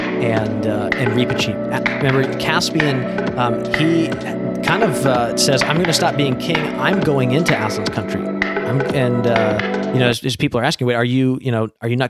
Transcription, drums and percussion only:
0.36 kick medium
0.36 cross-stick soft
0.36 closed hi-hat medium
0.45 closed hi-hat medium
0.92 finger snap loud
0.92 closed hi-hat medium
1.06 cross-stick medium
1.30 cross-stick soft
1.30 closed hi-hat soft
1.39 kick loud
1.39 closed hi-hat medium
1.77 closed hi-hat medium
1.86 finger snap loud
1.86 closed hi-hat medium
2.01 kick loud
2.09 finger snap medium
2.23 cross-stick soft
2.23 closed hi-hat medium
2.32 closed hi-hat medium
2.57 kick medium
2.70 closed hi-hat soft
2.80 finger snap loud
2.80 closed hi-hat medium
3.18 cross-stick medium
3.18 closed hi-hat soft
3.27 kick loud
3.27 closed hi-hat soft
3.65 closed hi-hat medium
3.74 finger snap loud
3.74 closed hi-hat medium
4.12 kick loud
4.12 cross-stick soft
4.12 closed hi-hat medium
4.21 closed hi-hat medium
4.68 finger snap loud
4.68 closed hi-hat medium
4.82 cross-stick medium
5.06 cross-stick soft
5.06 closed hi-hat soft
5.15 kick loud
5.15 closed hi-hat medium
5.52 closed hi-hat medium
5.61 finger snap loud
5.61 closed hi-hat medium
5.76 kick loud
5.85 finger snap medium
5.99 cross-stick soft
5.99 closed hi-hat medium
6.08 closed hi-hat medium
6.32 kick medium
6.46 closed hi-hat soft
6.55 finger snap loud
6.55 closed hi-hat medium
6.93 cross-stick soft
6.93 closed hi-hat soft
7.02 kick loud
7.02 closed hi-hat soft
7.39 closed hi-hat soft
7.48 finger snap loud
7.48 closed hi-hat soft
7.87 kick loud
7.87 cross-stick soft
7.87 closed hi-hat medium
7.95 closed hi-hat soft
8.42 finger snap loud
8.42 closed hi-hat soft
8.56 cross-stick medium
8.80 cross-stick soft
8.80 closed hi-hat soft
8.89 kick loud
8.89 closed hi-hat soft
9.27 closed hi-hat medium
9.36 finger snap loud
9.36 closed hi-hat medium
9.51 kick loud
9.59 finger snap medium
9.74 cross-stick soft
9.74 closed hi-hat medium
9.83 closed hi-hat soft
10.07 kick medium

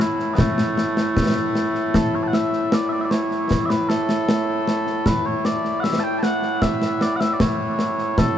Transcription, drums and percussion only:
0.00 snare medium
0.19 snare soft
0.38 concert bass drum medium
0.38 snare loud
0.58 snare medium
0.78 snare medium
0.97 snare medium
1.17 concert bass drum medium
1.17 snare loud
1.55 snare medium
1.75 snare soft
1.94 concert bass drum medium
1.94 snare loud
2.33 snare medium
2.53 snare soft
2.72 snare loud
3.11 snare medium
3.31 snare soft
3.51 concert bass drum medium
3.51 snare loud
3.70 snare medium
3.90 snare medium
4.09 snare medium
4.29 snare loud
4.68 snare medium
4.87 snare soft
5.06 concert bass drum medium
5.06 snare loud
5.45 snare medium
5.65 snare soft
5.84 snare loud
6.23 snare medium
6.42 snare soft
6.62 concert bass drum medium
6.62 snare loud
6.82 snare medium
7.01 snare medium
7.21 snare medium
7.40 concert bass drum medium
7.40 snare loud
7.79 snare medium
7.98 snare soft
8.18 concert bass drum medium
8.18 snare loud

